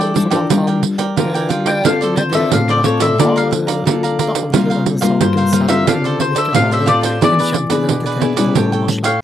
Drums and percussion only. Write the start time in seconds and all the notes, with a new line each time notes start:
0.01 pandeiro
0.16 pandeiro
0.31 pandeiro
0.50 pandeiro
0.68 pandeiro
0.83 pandeiro
0.99 pandeiro
1.17 pandeiro
1.35 pandeiro
1.50 pandeiro
1.66 pandeiro
1.85 pandeiro
2.02 pandeiro
2.17 pandeiro
2.33 pandeiro
2.52 pandeiro
2.69 pandeiro
2.84 pandeiro
3.00 pandeiro
3.19 pandeiro
3.37 pandeiro
3.52 pandeiro
3.68 pandeiro
3.87 pandeiro
4.04 pandeiro
4.19 pandeiro
4.35 pandeiro
4.54 pandeiro
4.71 pandeiro
4.86 pandeiro
5.02 pandeiro
5.21 pandeiro
5.38 pandeiro
5.53 pandeiro
5.69 pandeiro
5.87 pandeiro
6.05 pandeiro
6.20 pandeiro
6.36 pandeiro
6.55 pandeiro
6.72 pandeiro
6.87 pandeiro
7.03 pandeiro
7.22 pandeiro
7.39 pandeiro
7.54 pandeiro
7.70 pandeiro
7.89 pandeiro
8.06 pandeiro
8.22 pandeiro
8.37 pandeiro
8.55 pandeiro
8.73 pandeiro
8.88 pandeiro
9.04 pandeiro